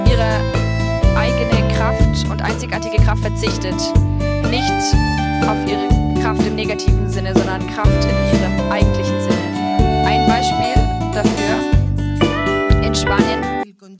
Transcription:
<<
  \new Staff \with { instrumentName = "Fiddle" } { \time 4/4 \key g \major \tempo 4 = 123 c''4 e''4 d''4 c''8 e''8~ | e''8 r2. r8 | r8 d''8 g''4 a''8 g''4 fis''8~ | fis''8 r2. r8 |
d''4 e''8 c''4. e''8 fis''8~ | fis''2.~ fis''8 r8 | r1 | }
  \new Staff \with { instrumentName = "Pedal steel guitar" } { \time 4/4 \key g \major r1 | r1 | r1 | r1 |
r1 | r1 | r4 <b' d''>2. | }
  \new Staff \with { instrumentName = "Pedal steel guitar" } { \time 4/4 \key g \major r1 | r1 | r1 | r1 |
r1 | r1 | r4 d''16 e''4. b'16 a'8 g'8 | }
  \new Staff \with { instrumentName = "Steel-string acoustic guitar" } { \time 4/4 \key g \major << { e'8 c'4 e'4 c'8 a8 e'8~ | e'8 e'4 e'4 e'8 d'8 e'8 | r8 d'4 g'4 d'8 b8 g'8 | r8 fis'4 fis'4 fis'8 d'8 fis'8 |
<e g d' e'>8 d'4 e'4 d'8 g8 e'8 | <a d' fis'>8 fis'4 e'16 fis'8. e'16 fis'16 b16 d'16 fis'8 | r8 d'4 g'4 d'8 b8 d'8 | } \\ { a,4 e4 e,4 e4 | d4 a4 a,4 a4 | g,4 d4 g,4 d4 | d4 a4 a,4 a4 |
c4 e4 g,4 e4 | d4 a4 a,4 a4 | g,4 d4 g,4 d4 | } >> }
  \new Staff \with { instrumentName = "Fingered electric bass" } { \clef bass \time 4/4 \key g \major a,,4 a,,4 b,,4 c,4 | d,2 a,,2 | g,,2 d,2 | d,2 a,,2 |
c,2 g,2 | d,2 a,,2 | g,,2 d,2 | }
  \new DrumStaff \with { instrumentName = "Drums" } \drummode { \time 4/4 <hh bd>8 hh8 <hh ss>8 hh8 <hh bd>8 hh8 <hh ss>8 hh8 | <hh bd>8 hh8 <hh ss>8 hh8 <hh bd>8 hh8 <hh ss>8 hh8 | <hh bd>8 hh8 <hh ss>8 hh8 <hh bd>8 hh8 <hh ss>8 hh8 | <hh bd>8 hh8 <hh sn>8 hh8 <hh bd>8 hh8 <hh sn>8 hh8 |
<hh bd>8 hh8 <hh sn>8 hh8 <hh bd>8 hh8 <hh sn>8 hh8 | <hh bd>8 hh8 <hh sn>8 hh8 <hh bd>8 hh8 <hh sn>8 hh8 | <hh bd>4 <hh sn>8 hh8 <hh bd>4 <hh sn>8 hh8 | }
>>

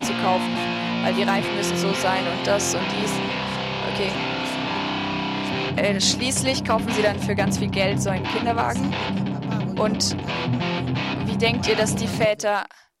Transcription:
\new Staff \with { instrumentName = "Distorted electric guitar" } { \clef bass \time 4/4 \tempo 4 = 176 <bes, f bes>4. <bes, f bes>2~ <bes, f bes>8 | <f, c f>4. <f, c f>2~ <f, c f>8 | <c, g, c>4. <c, g, c>2~ <c, g, c>8 | <c, g, c>4. <c, g, c>2~ <c, g, c>8 |
<c, g, c>8 <c, g,>16 <c, g,>16 <c, g,>8 <c, g,>16 <c, g,>16 <c, g,>8 <c, g,>16 <c, g,>16 <c, g,>8 <c, g,>16 <c, g,>16 | <c, g, c>8 <c, g,>16 <c, g,>16 <c, g,>8 <c, g,>16 <c, g,>16 <c, g,>8 <c, g,>16 <c, g,>16 <c, g,>8 <c, g,>16 <c, g,>16 | <c, g, c>8 <c, g,>16 <c, g,>16 <c, g,>8 <c, g,>16 <c, g,>16 <c, g, c>8 <c, g,>16 <c, g,>16 <c, g,>8 <c, g,>16 <c, g,>16 | <c, g,>8 <c, g,>16 <c, g,>16 <c, g,>8 <c, g,>16 <c, g,>16 <e, b, e>8 <e, b,>16 <e, b,>16 <f, c f>8 <f, c>16 <f, c>16 |
<c, g, c>8 <c, g,>16 <c, g,>16 <c, g,>8 <c, g,>16 <c, g,>16 <c, g, c>8 <c, g,>16 <c, g,>16 <c, g,>8 <c, g,>16 <c, g,>16 | }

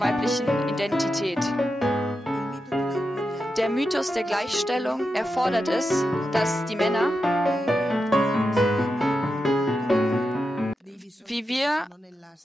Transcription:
<<
  \new Staff \with { instrumentName = "Grand piano" } { \time 3/4 \key fis \minor \tempo 4 = 67 << { fis''2 gis''4 | eis''2~ eis''8 r8 | r16 e'16 fis'8 a'8 gis'16 fis'16 f'8 d''8 | cis''8 b'8 a'8 gis'8 fis'4 | } \\ { d'16 b16 cis'8 e'8 d'16 cis'16 b8 a'8 | gis'16 fis'16 gis'16 a'16 gis'16 fis'16 eis'16 a'16 gis'8 fis'16 eis'16 | cis'4 e'4 d'16 cis'16 b16 a16 | gis2 cis'4 | } >> }
  \new Staff \with { instrumentName = "Grand piano" } { \clef bass \time 3/4 \key fis \minor b,8 d8 cis8 b,8 gis,8 cis8 | cis2~ cis8 r8 | fis8 cis16 d16 e8 fis8 f8 b,8 | cis16 a,16 gis,16 b,16 cis16 d16 cis16 b,16 a,16 b,16 cis16 a,16 | }
>>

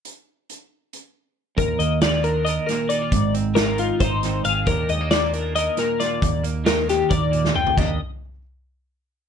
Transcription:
<<
  \new Staff \with { instrumentName = "Clean electric guitar" } { \time 7/8 \key ees \major \tempo 4 = 136 r2. r8 | bes'8 ees''8 d''8 bes'8 ees''8 bes'8 d''8~ | d''8 r8 bes'8 f'8 c''4 f''8 | bes'8 ees''8 d''8 bes'8 ees''8 bes'8 d''8~ |
d''8 r8 bes'8 g'8 d''4 g''8 | ees''8 r2. | }
  \new Staff \with { instrumentName = "Clean electric guitar" } { \time 7/8 \key ees \major << { r2. r8 | r8 bes8 f'8 d'8 bes'8 bes8 ees'16 f'16 | r8 c'8 f'8 ees'8 ees'8 c'8 aes'8 | <ees bes d' g'>8 aes16 bes16 f'8 d'8 bes'8 bes8 f'8 |
r8 bes8 f'8 d'8 bes'8 bes8 f'8 | <ees bes d' g'>8 r2. | } \\ { r2. r8 | ees,4 ees4. bes,4 | aes,4 ees4. ees4 | ees,4 ees4. bes,4 |
ees,4 ees4. bes,4 | ees,8 r2. | } >> }
  \new Staff \with { instrumentName = "Fingered electric bass" } { \clef bass \time 7/8 \key ees \major r2. r8 | ees,8 ees,2 r4 | aes,,2 aes,,4 aes,,8 | ees,8 ees,2 r4 |
ees,2 ees,4 ees,8 | ees,8 r2. | }
  \new DrumStaff \with { instrumentName = "Drums" } \drummode { \time 7/8 hh4 hh4 hh4. | <hh bd>8 hh8 <hh sn>8 hh8 hh8 <hh sn>8 hh8 | <hh bd>8 hh8 <hh sn>8 hh8 <hh bd>8 <hh sn>8 hh8 | <hh bd>8 hh8 <hh sn>8 hh8 hh8 <hh sn>8 <hh sn>8 |
<hh bd>8 hh8 <hh sn>8 <hh sn>8 <hh bd>8 hh16 sn16 toml16 tomfh16 | <cymc bd tomfh>4 r4 r4. | }
>>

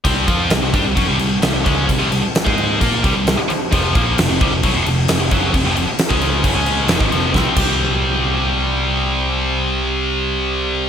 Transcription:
<<
  \new Staff \with { instrumentName = "Distorted electric guitar" } { \clef bass \time 4/4 \key f \dorian \tempo 4 = 133 <c g c'>8 <f c' f'>8 <c g>16 <c g>16 <g d'>16 <c g>16 <fis des'>16 <c g>16 <c g>8 <c g>16 <c g>16 <des aes des'>8 | <c g>16 <c g>16 <c g>16 r8 <aes ees' aes'>8. <bes f' bes'>8 <c g>16 <c g>8 r8. | <f, c f>8 <bes, f bes>8 <f, c>16 <f, c>16 <c g>16 <f, c>16 <b, fis>16 <f, c>16 <f, c>8 <f, c>16 <f, c>16 <fis, des fis>8 | <f, c>16 <f, c>16 <f, c>16 r8 <des aes des'>8. <fis, des>16 <des aes des'>8. <f, c>16 <aes, ees>16 <f, c f>8 |
<c g c'>16 r16 <c g c'>2.~ <c g c'>8~ | <c g c'>1 | }
  \new Staff \with { instrumentName = "Picked electric bass" } { \clef bass \time 4/4 \key f \dorian c,8 f,8 c,16 c,16 g,16 c,16 fis,16 c,16 c,8 c,16 c,16 des,8 | c,16 c,16 c,16 r8 aes,8. bes,8 c,16 c,8 r8. | f,,8 bes,,8 f,,16 f,,16 c,16 f,,16 b,,16 f,,16 f,,8 f,,16 f,,16 fis,,8 | f,,16 f,,16 f,,16 r8 des,8. fis,,16 des,8. f,,16 aes,,16 f,,8 |
c,16 r16 c,2.~ c,8~ | c,1 | }
  \new DrumStaff \with { instrumentName = "Drums" } \drummode { \time 4/4 <cymc bd>8 <cymc bd>8 <cymc sn>8 <cymc bd>8 <cymc bd>8 cymc8 <cymc sn>8 <cymc bd>8 | <cymc bd>8 cymc8 <cymc sn>16 bd16 cymc8 <cymc bd>8 <cymc bd>8 <cymc sn>8 cymc8 | <cymc bd>8 <cymc bd>8 <cymc sn>8 <cymc bd>8 <cymc bd>8 cymc8 <cymc sn>8 <cymc bd>8 | <cymc bd>8 cymc8 <cymc sn>16 bd16 cymc8 <cymc bd>8 cymc8 <cymc sn>16 bd16 cymc8 |
<bd sn>8 <cymc bd>8 r4 r4 r4 | r4 r4 r4 r4 | }
>>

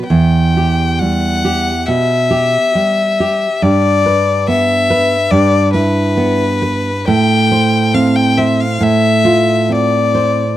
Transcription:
<<
  \new Staff \with { instrumentName = "Violin" } { \time 4/4 \key e \minor \tempo 4 = 69 g''4 fis''4 e''2 | d''4 e''4 d''8 b'4. | g''4 f''16 g''16 e''16 f''16 e''4 d''4 | }
  \new Staff \with { instrumentName = "Nylon-string guitar" } { \time 4/4 \key e \minor e,8 g'8 g8 g'8 b,8 g'8 g8 g'8 | g,8 b'8 b8 b'8 g,8 e'8 b8 b'8 | a,8 c''8 c'8 c''8 a,8 f'8 c'8 c''8 | }
>>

